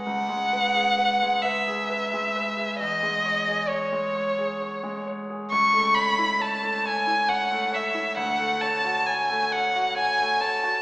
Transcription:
<<
  \new Staff \with { instrumentName = "Violin" } { \time 3/4 \key cis \minor \tempo 4 = 67 fis''4. e''4. | dis''4 cis''4. r8 | \key a \major cis'''8 b''8 a''8 gis''8 fis''8 e''8 | fis''8 a''8 gis''8 fis''8 gis''8 a''8 | }
  \new Staff \with { instrumentName = "Grand piano" } { \time 3/4 \key cis \minor cis,16 gis16 b'16 gis'16 b'16 gis16 b'16 gis'16 b'16 gis16 b'16 gis'16 | e,16 gis16 cis''16 gis'16 cis''16 gis16 cis''16 gis'16 cis''16 gis16 cis''16 gis'16 | \key a \major cis,16 a16 cis''16 e'16 cis''16 a16 cis''16 e'16 cis''16 a16 cis''16 e'16 | d,16 a16 cis''16 fis'16 cis''16 a16 cis''16 fis'16 cis''16 a16 cis''16 fis'16 | }
>>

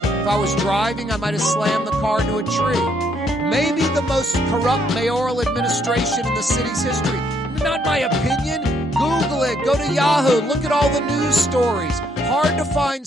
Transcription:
<<
  \new Staff \with { instrumentName = "Clean electric guitar" } { \time 4/4 \key bes \mixolydian \tempo 4 = 111 r2 r8 des''4. | r8 des''8 bes'16 f'8 des'16 d'4 r4 | r2 d''16 g''8 f''8 g''16 c''8 | r2 d''16 g''8 f''8 g''16 f''8 |
r8 bes''16 g''16 f''16 ees''16 c''16 bes'16 g'16 f'16 e'16 ees'16 ees'8 r8 | r2 r8 f''4. | }
  \new Staff \with { instrumentName = "Harmonica" } { \time 4/4 \key bes \mixolydian ees''8 des''8 bes'8 r2 r8 | r2. des''16 bes'8.~ | bes'8 aes'8 r2. | ees'16 f'16 aes'8 a'8. r2 r16 |
r2. \tuplet 3/2 { r4 f'8 } | \tuplet 3/2 { des'8 f'8 aes'8 f'8 aes'8 f'8~ } f'16 r4. r16 | }
  \new Staff \with { instrumentName = "Clean electric guitar" } { \time 4/4 \key bes \mixolydian <f bes des' g'>16 r8 <bes des' g'>16 r4. <f bes des' g'>16 r16 <f bes des' g'>16 r8. | <f c' d' aes'>16 r8 <c' d' aes'>16 r4. <f c' d' aes'>16 r16 <f c' d' aes'>16 r8. | <f c' d' aes'>16 r8 <c' d' aes'>16 r4. <f c' d' aes'>16 r16 <f c' d' aes'>16 r8. | <ees a c' g'>16 r8 <a c' g'>16 r4. <ees a c' g'>16 r16 <ees a c' g'>16 r8. |
<f bes des' g'>16 r8 <bes des' g'>16 r4. <f bes des' g'>16 r16 <f bes des' g'>16 r8. | <f c' d' aes'>16 r8 <c' d' aes'>16 r4. <f c' d' aes'>16 r16 <f c' d' aes'>16 r8. | }
  \new Staff \with { instrumentName = "Tine electric piano" } { \time 4/4 \key bes \mixolydian <f g bes des'>2.~ <f g bes des'>8 <f g bes des'>8 | <f aes c' d'>1 | <f aes c' d'>1 | <g a c' ees'>1 |
<g bes des' f'>2.~ <g bes des' f'>8 <g bes des' f'>8 | <aes c' d' f'>1 | }
  \new Staff \with { instrumentName = "Fingered electric bass" } { \clef bass \time 4/4 \key bes \mixolydian bes,,8 des,4.~ des,16 ees4~ ees16 des,16 r16 | bes,,16 r16 bes,16 aes,,16 f,4. bes,,16 r16 f,8 bes,,16 r16 | f,8 aes,,4.~ aes,,16 bes,4~ bes,16 c,16 r16 | f,,16 r16 f,16 ees,16 c,4. f,,16 r16 c,8 d,16 r16 |
ees,8 des,4.~ des,16 ees4~ ees16 c,16 r16 | bes,,16 r16 bes,16 aes,,16 f,4. bes,,16 r16 f,8 bes,,16 r16 | }
  \new DrumStaff \with { instrumentName = "Drums" } \drummode { \time 4/4 <hh bd>8 hh8 <hh sn>8 hh8 <hh bd>8 hh8 <hh sn>8 <hh bd>8 | <hh bd>8 hh8 <hh sn>8 hh8 <hh bd>8 hh16 sn16 <hh sn>8 <hh bd>8 | <hh bd>8 hh8 <hh sn>8 hh8 <hh bd>8 hh16 sn16 <hh bd sn>8 hh16 sn16 | <hh bd>8 hh8 <hh sn>8 hh8 <hh bd>8 hh16 sn16 <hh sn>8 <hh bd>8 |
<hh bd>8 hh8 <hh sn>8 hh8 <hh bd>8 hh8 <hh sn>8 <hh bd>8 | <hh bd>8 hh8 <hh sn>8 hh8 <hh bd>8 hh16 sn16 <hh sn>8 <hh bd>16 sn16 | }
>>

